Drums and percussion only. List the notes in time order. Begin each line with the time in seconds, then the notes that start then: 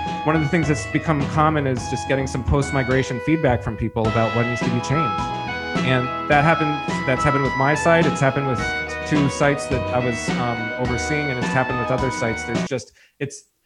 0.06 snare
0.34 floor tom
0.63 kick, floor tom
1.06 floor tom
1.20 snare, mid tom
1.34 floor tom
1.77 kick, floor tom
2.19 floor tom
2.48 mid tom
2.62 floor tom
2.91 kick, crash
4.05 kick, crash
4.61 snare, closed hi-hat
4.90 kick
5.18 kick, closed hi-hat
5.33 snare
5.75 snare, closed hi-hat
6.32 kick, closed hi-hat
6.88 snare, closed hi-hat
7.17 kick
7.45 kick, closed hi-hat
8.01 snare, closed hi-hat
8.58 kick, closed hi-hat
9.00 snare
9.15 snare, closed hi-hat
9.43 kick
9.71 kick, closed hi-hat
9.86 snare
10.28 snare, closed hi-hat
10.85 kick, closed hi-hat
11.41 snare, closed hi-hat
11.70 kick
11.98 kick, closed hi-hat
12.12 snare
12.55 snare, closed hi-hat